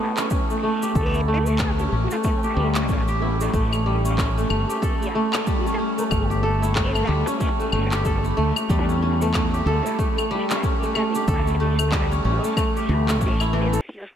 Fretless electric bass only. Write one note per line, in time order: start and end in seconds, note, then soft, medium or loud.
0.95 1.86 D2 medium
1.92 2.06 A1 medium
2.56 2.89 D2 medium
2.89 3.47 A1 medium
3.53 4.44 A1 medium
4.50 4.64 G1 medium
6.11 7.02 G1 medium
7.09 7.22 D2 loud
7.72 8.31 G1 medium
8.37 8.51 D2 medium
8.70 9.60 E2 medium
9.66 9.80 D2 loud
11.28 12.18 D2 loud
12.25 12.38 A1 loud
12.89 13.21 D2 loud
13.21 13.80 A1 medium